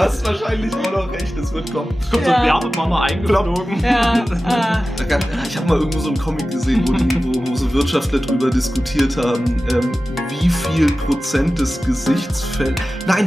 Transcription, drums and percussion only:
0.02 kick
0.14 closed hi-hat
0.25 closed hi-hat
0.49 kick
0.72 closed hi-hat
0.84 finger snap, low conga
0.96 kick
1.20 closed hi-hat
1.43 kick
1.67 closed hi-hat
1.91 kick
2.03 closed hi-hat
2.14 finger snap, closed hi-hat
2.38 kick
2.61 closed hi-hat
2.73 finger snap, low conga
2.85 kick
2.97 high tom
3.09 closed hi-hat
3.32 kick
3.56 closed hi-hat
3.68 high tom
3.79 kick, closed hi-hat
3.92 closed hi-hat
4.03 closed hi-hat
4.15 closed hi-hat
4.27 kick, closed hi-hat
4.39 closed hi-hat
4.50 closed hi-hat
4.62 closed hi-hat
4.74 kick, closed hi-hat
4.86 closed hi-hat
4.98 closed hi-hat
5.10 closed hi-hat
5.21 finger snap, kick, closed hi-hat
5.33 closed hi-hat
5.45 closed hi-hat
5.57 closed hi-hat
5.68 kick, closed hi-hat
5.81 closed hi-hat
5.92 closed hi-hat
6.04 closed hi-hat
6.16 kick, closed hi-hat
6.28 closed hi-hat
6.39 closed hi-hat
6.51 closed hi-hat
6.63 kick, closed hi-hat
6.75 closed hi-hat
6.87 closed hi-hat
6.99 closed hi-hat
7.10 finger snap, kick, closed hi-hat
7.22 closed hi-hat
7.34 closed hi-hat
7.46 closed hi-hat
7.57 kick, closed hi-hat
7.70 closed hi-hat
7.81 closed hi-hat
7.93 closed hi-hat
8.05 kick, closed hi-hat
8.17 closed hi-hat
8.28 closed hi-hat
8.40 closed hi-hat
8.52 kick, closed hi-hat
8.64 closed hi-hat
8.76 closed hi-hat
8.88 closed hi-hat
8.99 finger snap, kick, closed hi-hat
9.11 closed hi-hat
9.23 closed hi-hat
9.35 closed hi-hat
9.46 kick, closed hi-hat
9.58 closed hi-hat
9.70 closed hi-hat
9.82 closed hi-hat
9.94 kick, closed hi-hat
10.06 closed hi-hat
10.17 closed hi-hat
10.29 closed hi-hat
10.41 kick, closed hi-hat
10.53 closed hi-hat
10.65 closed hi-hat
10.77 closed hi-hat
10.88 finger snap, kick, closed hi-hat
11.00 closed hi-hat
11.12 closed hi-hat
11.24 closed hi-hat
11.35 kick, closed hi-hat
11.47 closed hi-hat
11.59 closed hi-hat
11.71 closed hi-hat
11.83 kick, closed hi-hat
11.95 closed hi-hat
12.06 closed hi-hat
12.18 closed hi-hat, low conga
12.30 kick, closed hi-hat
12.42 closed hi-hat
12.53 closed hi-hat
12.66 closed hi-hat
12.77 finger snap, kick, closed hi-hat
12.89 closed hi-hat
13.01 closed hi-hat
13.13 closed hi-hat

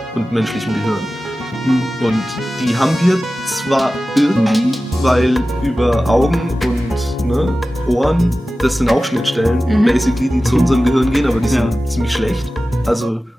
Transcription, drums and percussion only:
0.68 high conga
1.11 high conga
1.40 high conga
1.52 low conga
1.67 high conga
2.09 high conga, low conga
2.37 low conga
2.66 low conga
2.94 high conga
3.38 high conga
3.66 high conga
3.79 snare, low conga
3.94 high conga
4.17 snare
4.36 mid tom, high conga, low conga
4.55 snare
4.64 low conga
4.73 snare
4.92 crash, low conga, shaker
5.08 shaker
5.21 high conga
5.36 cross-stick, shaker
5.48 shaker
5.64 high conga, shaker
5.93 cross-stick, mid tom, high conga, shaker
6.06 low conga, shaker
6.21 high conga, shaker
6.33 cross-stick, shaker
6.49 shaker
6.61 cross-stick, clap, high conga, low conga, shaker
6.77 shaker
6.90 low conga, shaker
7.06 shaker
7.19 low conga, shaker
7.34 shaker
7.47 high conga
7.62 cross-stick, shaker
7.75 shaker
7.91 high conga, shaker
8.03 cross-stick
8.19 mid tom, high conga, shaker
8.32 low conga, shaker
8.47 high conga, shaker
8.60 cross-stick, shaker
8.76 shaker
8.88 cross-stick, clap, high conga, low conga, shaker
9.04 shaker
9.16 cross-stick, low conga, shaker
9.32 shaker
9.45 low conga, shaker
9.60 shaker
9.74 high conga
9.89 cross-stick, shaker
10.01 shaker
10.17 high conga, shaker
10.46 cross-stick, mid tom, high conga, shaker
10.58 low conga, shaker
10.74 high conga, shaker
10.87 cross-stick, shaker
11.02 shaker
11.15 cross-stick, clap, high conga, low conga, shaker
11.30 shaker
11.43 low conga, shaker
11.59 shaker
11.71 low conga, shaker
11.87 shaker
12.00 high conga
12.15 cross-stick, shaker
12.28 shaker
12.44 high conga, shaker
12.56 cross-stick
12.72 mid tom, high conga, shaker
12.85 low conga, shaker
13.00 high conga, shaker

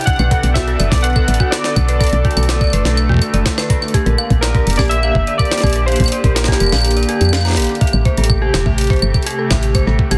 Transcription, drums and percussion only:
0.01 closed hi-hat
0.04 kick, closed hi-hat
0.07 closed hi-hat
0.10 closed hi-hat
0.13 closed hi-hat
0.16 closed hi-hat
0.19 closed hi-hat, claves
0.31 kick, closed hi-hat
0.43 closed hi-hat
0.55 kick, snare, closed hi-hat, claves
0.68 closed hi-hat
0.80 closed hi-hat, claves
0.92 kick, snare, closed hi-hat
0.95 closed hi-hat
0.98 closed hi-hat
1.01 closed hi-hat
1.04 closed hi-hat
1.16 kick, claves
1.28 closed hi-hat
1.34 closed hi-hat
1.40 kick, claves
1.52 snare, closed hi-hat
1.64 snare, closed hi-hat
1.76 kick, closed hi-hat, claves
1.88 closed hi-hat
2.01 kick, closed hi-hat, claves
2.04 closed hi-hat
2.07 closed hi-hat
2.09 closed hi-hat
2.13 closed hi-hat
2.25 kick, closed hi-hat
2.31 closed hi-hat
2.37 closed hi-hat, claves
2.43 closed hi-hat
2.49 snare, closed hi-hat
2.61 kick, closed hi-hat, claves
2.64 claves
2.67 claves
2.70 closed hi-hat, claves
2.85 snare, closed hi-hat
2.97 closed hi-hat, claves
3.09 kick
3.12 kick
3.14 kick
3.17 kick
3.19 kick, closed hi-hat, claves
3.34 closed hi-hat
3.46 kick, snare, closed hi-hat
3.58 snare, closed hi-hat, claves
3.70 kick, closed hi-hat
3.82 claves
3.88 closed hi-hat
3.94 kick, closed hi-hat
4.06 closed hi-hat
4.18 claves
4.30 kick, closed hi-hat
4.43 snare, closed hi-hat, claves
4.55 kick, closed hi-hat
4.67 closed hi-hat
4.70 closed hi-hat
4.73 closed hi-hat
4.76 kick, snare, closed hi-hat
4.79 closed hi-hat, claves
4.82 closed hi-hat
4.85 closed hi-hat
4.88 closed hi-hat
4.91 closed hi-hat
5.03 claves
5.15 kick
5.27 closed hi-hat
5.39 kick, closed hi-hat, claves
5.45 closed hi-hat
5.51 snare, closed hi-hat
5.55 snare
5.58 snare, closed hi-hat
5.61 kick, snare, closed hi-hat, claves
5.67 closed hi-hat
5.70 closed hi-hat
5.73 closed hi-hat
5.76 closed hi-hat
5.88 closed hi-hat
5.92 closed hi-hat
5.96 closed hi-hat
6.00 kick, closed hi-hat
6.04 closed hi-hat, claves
6.08 closed hi-hat
6.12 closed hi-hat
6.24 kick, closed hi-hat
6.36 snare, closed hi-hat
6.44 snare
6.48 kick, closed hi-hat
6.52 snare
6.60 closed hi-hat, claves
6.63 claves
6.66 claves
6.69 snare, closed hi-hat, claves
6.72 claves
6.75 closed hi-hat, claves
6.78 closed hi-hat, claves
6.81 closed hi-hat, claves
6.85 claves
6.88 closed hi-hat, claves
6.94 closed hi-hat, claves
6.97 claves
7.00 closed hi-hat, claves
7.09 closed hi-hat
7.21 closed hi-hat, claves
7.25 claves
7.29 claves
7.33 snare, closed hi-hat, claves
7.37 claves
7.41 snare, closed hi-hat, claves
7.45 snare, claves
7.50 snare
7.52 snare
7.55 snare, closed hi-hat
7.60 closed hi-hat
7.62 closed hi-hat
7.64 closed hi-hat
7.67 closed hi-hat
7.69 closed hi-hat
7.75 closed hi-hat
7.81 kick, closed hi-hat
7.87 closed hi-hat
7.93 claves
8.05 kick, closed hi-hat
8.17 closed hi-hat
8.24 closed hi-hat
8.30 kick, claves
8.54 snare, claves
8.66 kick
8.78 closed hi-hat
8.81 closed hi-hat
8.84 closed hi-hat
8.87 closed hi-hat
8.90 kick, closed hi-hat
8.96 closed hi-hat
8.99 closed hi-hat, claves
9.14 kick, closed hi-hat, claves
9.22 closed hi-hat
9.26 closed hi-hat
9.30 closed hi-hat
9.51 kick, snare, claves
9.63 closed hi-hat
9.75 kick, closed hi-hat, claves
9.99 kick
10.11 closed hi-hat, claves

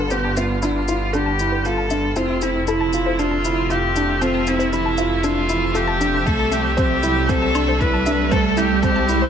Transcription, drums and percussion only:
0.10 shaker
0.37 shaker
0.62 shaker
0.88 shaker
1.14 shaker
1.39 shaker
1.65 shaker
1.90 shaker
2.16 shaker
2.42 shaker
2.67 shaker
2.93 shaker
3.19 shaker
3.45 shaker
3.70 shaker
3.96 shaker
4.22 shaker
4.47 shaker
4.60 shaker
4.73 shaker
4.98 shaker
5.24 shaker
5.49 shaker
5.75 shaker
6.01 shaker
6.26 kick, shaker
6.52 shaker
6.78 kick, shaker
7.03 shaker
7.29 kick, shaker
7.55 low woodblock, shaker
7.81 kick, shaker
8.06 shaker
8.32 kick, shaker
8.57 shaker
8.83 kick, shaker
9.09 shaker

